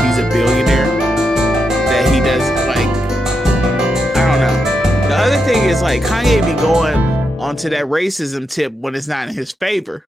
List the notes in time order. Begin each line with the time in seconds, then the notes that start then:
Already playing: A1 A2 F3 C4 E4 A4 C5 F5
0.00 F5
0.15 A4 C5 F5, pandeiro, maracas
0.30 F3 C4 E4 C5, muted cavaquinho stroke, pandeiro
0.47 pandeiro, tamborim, maracas, surdo
0.66 A1 A2 E4 A4 C5 F5, pandeiro, maracas, surdo
0.84 F3 C4 E4 A4 C5 F5, pandeiro, tamborim, maracas
1.00 E4 A4 C5 D5 F5, pandeiro, tamborim
1.16 G3 C4 E4 A4 C5 F5, pandeiro, maracas, surdo
1.36 A1 A2 G4 A4 C5 E5 G5, pandeiro, maracas, surdo
1.54 C5 E5 G5, pandeiro, tamborim, maracas
1.70 G3 C4 E4 C5, muted cavaquinho stroke, pandeiro, tamborim, maracas
1.86 E2 C5 E5 G5, pandeiro, maracas, surdo
2.05 F#1 E3, pandeiro, tamborim, maracas, surdo
2.23 G3 C4 E4 C5 E5 G5, pandeiro, tamborim, maracas
2.39 A4 C5 D5 E5 G5, pandeiro, maracas
2.56 C5 E5 G5, pandeiro, tamborim, maracas, surdo
2.75 G1 G2 F3 B3 D4 F4 G4 B4 D5, pandeiro, tamborim, maracas, surdo
2.94 G4 B4 D5, pandeiro, maracas
3.08 F3 B3 D4 B4, muted cavaquinho stroke, pandeiro
3.26 pandeiro, tamborim, maracas, surdo
3.45 B1 D3 F4 G4 B4 D5, pandeiro, maracas, surdo
3.62 F3 B3 D4 G4 B4 D5, pandeiro, tamborim, maracas
3.79 F4 G4 B4 C5 D5, pandeiro, tamborim
3.96 G4 B4 D5, pandeiro, maracas, surdo
4.14 C2 C3 E3 A3 D4 E4 A4 C5 E5, pandeiro, maracas, surdo
4.33 C5 E5, pandeiro, tamborim, maracas
4.49 E3 A3 D4, muted cavaquinho stroke, pandeiro, tamborim
4.65 G2 C5 D5 E5, pandeiro, maracas, surdo
4.84 G2, pandeiro, tamborim, maracas, surdo
5.03 E3 A3 D4 C5 E5, pandeiro, tamborim, maracas
5.18 A4 C5 E5, pandeiro
5.34 C5 E5, pandeiro, tamborim, maracas, surdo
5.54 C2 C3 E3 A3 D4 A4 C5 E5, pandeiro, tamborim, maracas, surdo
5.72 C5 E5, pandeiro, maracas
5.88 E3 A3 D4, muted cavaquinho stroke, pandeiro, maracas, surdo
6.05 pandeiro, tamborim, maracas, surdo
6.24 A1 G2 D4 A4 C5 E5, pandeiro, maracas, surdo
6.42 E3 A3 D4 C5 E5, pandeiro, tamborim, maracas
6.57 B1 E4 A4 C5 E5, pandeiro, tamborim
6.74 C5 E5, pandeiro, maracas, surdo
6.93 C2 C3 E3 A3 D4 E4 A4 C5 E5, surdo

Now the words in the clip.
he's a billionaire that he does like I don't know. The other thing is like Kanye be going onto that racism tip when it's not in his favor.